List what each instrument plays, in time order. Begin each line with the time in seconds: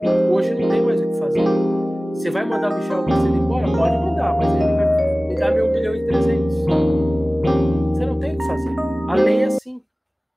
0.02 fm electric piano F3 G#3 C4 D#4, vibraphone C5
0.07 fm electric piano G4
0.44 vibraphone A#4
0.59 fm electric piano F3 G#3 C4 D#4
0.63 fm electric piano F4
0.70 fm electric piano G4
1.35 fm electric piano F3 G#3 C4 D#4
1.39 fm electric piano F4
1.46 fm electric piano G4
2.52 fm electric piano A#4 G5
2.70 fm electric piano G4 D#5
2.90 fm electric piano D#4 C5
3.07 fm electric piano D#2 F3 A#3 C4 C#4
3.11 fm electric piano G4
3.63 fm electric piano D#2 F3 A#3 C4 C#4
3.67 fm electric piano G#4
3.74 fm electric piano A#4, vibraphone E5
3.85 vibraphone F5
4.39 fm electric piano D#2 F3 A#3 C#4 D#4
4.43 fm electric piano G4
4.61 vibraphone D#5
4.99 vibraphone C#5
5.30 vibraphone B4
5.37 vibraphone C5
5.74 vibraphone A#4
6.10 fm electric piano D#2 F3 A#3 C4 C#4
6.14 fm electric piano G4
6.67 fm electric piano D#2 F3 A#3 C4 C#4
6.71 fm electric piano D#4
7.43 fm electric piano D#2 F3 A#3 C4 C#4 G4
8.40 fm electric piano A#5
8.78 fm electric piano D#5
9.14 fm electric piano G#3 A#3 C4 D#4 G4, vibraphone C5